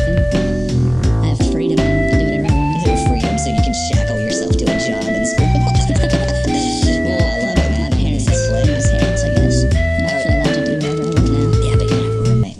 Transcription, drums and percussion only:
0.17 kick medium
0.31 snare loud
0.31 closed hi-hat medium
0.69 closed hi-hat medium
1.04 kick medium
1.04 closed hi-hat medium
1.40 kick medium
1.40 closed hi-hat medium
1.77 snare loud
1.77 closed hi-hat medium
2.13 kick medium
2.13 closed hi-hat medium
2.48 kick loud
2.48 closed hi-hat medium
2.48 shaker medium
2.70 high conga soft
2.70 shaker soft
2.85 kick medium
2.85 closed hi-hat medium
2.85 shaker soft
3.06 kick medium
3.06 shaker soft
3.20 snare loud
3.20 closed hi-hat medium
3.20 shaker medium
3.43 shaker soft
3.57 kick loud
3.57 closed hi-hat medium
3.57 low conga medium
3.57 shaker soft
3.79 shaker soft
3.93 kick medium
3.93 closed hi-hat loud
3.93 shaker medium
4.16 shaker soft
4.29 closed hi-hat medium
4.29 low conga medium
4.29 shaker soft
4.50 kick medium
4.50 high conga medium
4.50 shaker soft
4.65 snare loud
4.65 closed hi-hat medium
4.65 shaker medium
4.88 high conga medium
4.88 shaker soft
5.02 closed hi-hat medium
5.02 low conga medium
5.02 shaker soft
5.24 high conga medium
5.24 shaker soft
5.38 kick loud
5.38 closed hi-hat medium
5.38 shaker medium
5.60 high conga soft
5.60 shaker soft
5.74 kick medium
5.74 closed hi-hat medium
5.74 shaker soft
5.96 kick medium
5.96 shaker soft
6.10 snare medium
6.10 closed hi-hat medium
6.10 shaker medium
6.33 shaker soft
6.47 closed hi-hat medium
6.47 low conga medium
6.47 shaker soft
6.70 shaker soft
6.82 kick medium
6.82 closed hi-hat medium
6.82 shaker soft
7.06 shaker soft
7.19 kick loud
7.19 closed hi-hat medium
7.19 low conga medium
7.19 shaker soft
7.42 high conga medium
7.42 shaker medium
7.56 snare loud
7.56 closed hi-hat loud
7.56 shaker medium
7.78 high conga medium
7.78 shaker soft
7.91 kick loud
7.91 closed hi-hat medium
7.91 low conga medium
7.91 shaker soft
8.14 high conga medium
8.14 shaker soft
8.27 kick loud
8.27 closed hi-hat medium
8.27 shaker medium
8.50 high conga soft
8.50 shaker soft
8.64 kick medium
8.64 closed hi-hat medium
8.64 shaker soft
8.85 kick medium
8.85 shaker soft
8.99 snare loud
8.99 closed hi-hat medium
8.99 shaker medium
9.23 shaker soft
9.36 kick loud
9.36 closed hi-hat medium
9.36 low conga medium
9.36 shaker soft
9.58 shaker soft
9.71 kick medium
9.71 closed hi-hat medium
9.71 shaker medium
9.94 shaker soft
10.07 closed hi-hat medium
10.07 low conga medium
10.07 shaker soft
10.29 kick medium
10.29 high conga medium
10.29 shaker soft
10.43 snare loud
10.43 closed hi-hat loud
10.43 shaker medium
10.67 high conga medium
10.67 shaker soft
10.81 closed hi-hat medium
10.81 low conga medium
10.81 shaker soft
11.02 high conga medium
11.02 shaker soft
11.16 kick loud
11.16 closed hi-hat loud
11.16 shaker medium
11.38 high conga soft
11.38 shaker soft
11.53 kick medium
11.53 closed hi-hat medium
11.53 shaker soft
11.74 kick medium
11.74 shaker soft
11.88 snare loud
11.88 closed hi-hat medium
11.88 shaker medium
12.11 shaker soft
12.25 closed hi-hat medium
12.25 low conga medium
12.25 shaker soft

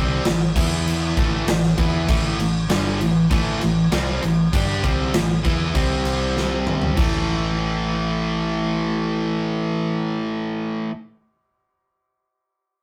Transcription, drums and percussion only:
0.25 snare loud
0.25 crash medium
0.56 kick loud
0.56 crash loud
0.87 crash medium
1.17 kick loud
1.17 crash medium
1.48 snare loud
1.48 crash medium
1.63 snare soft
1.78 kick loud
1.78 crash medium
2.09 kick loud
2.09 crash medium
2.40 crash medium
2.70 snare loud
2.70 crash medium
3.01 crash medium
3.31 kick loud
3.31 crash medium
3.61 crash medium
3.92 snare loud
3.92 crash medium
4.22 crash medium
4.53 kick loud
4.53 crash medium
4.84 kick loud
4.84 crash medium
5.14 snare loud
5.14 crash medium
5.45 kick loud
5.45 crash medium
5.75 kick loud
5.75 crash medium
6.05 crash medium
6.37 snare medium
6.67 mid tom loud
6.82 floor tom medium
6.97 kick loud
6.97 crash loud

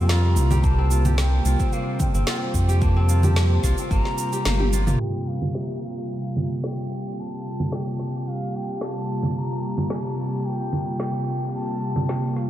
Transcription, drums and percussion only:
0.09 snare medium
0.09 cabasa soft
0.36 cabasa medium
0.51 low conga medium
0.51 cabasa soft
0.64 kick loud
0.64 cabasa soft
0.91 cabasa medium
1.05 low conga medium
1.05 cabasa soft
1.18 snare medium
1.18 cabasa soft
1.45 cabasa medium
1.60 kick medium
1.60 cabasa soft
1.73 cabasa soft
2.00 kick medium
2.00 low conga medium
2.00 cabasa medium
2.15 cabasa soft
2.27 snare loud
2.27 cabasa soft
2.54 kick medium
2.54 cabasa medium
2.69 cabasa soft
2.82 kick loud
2.82 cabasa soft
3.09 cabasa medium
3.23 low conga medium
3.23 cabasa soft
3.36 snare medium
3.36 cabasa soft
3.64 kick medium
3.64 snare soft
3.64 cabasa medium
3.78 cabasa soft
3.91 kick medium
3.91 cabasa soft
4.05 snare soft
4.18 cabasa medium
4.33 cabasa soft
4.45 snare loud
4.45 high tom medium
4.45 cabasa soft
4.60 high tom medium
4.73 cabasa medium
4.87 mid tom medium
4.87 low conga medium
4.87 cabasa soft
5.42 low conga medium
5.55 snare medium
6.36 low conga medium
6.64 snare medium
7.60 low conga medium
7.72 snare medium
7.99 snare soft
8.81 snare medium
9.23 low conga medium
9.78 low conga medium
9.90 snare medium
10.73 low conga medium
11.00 snare medium
11.96 low conga medium
12.09 snare medium
12.37 snare soft

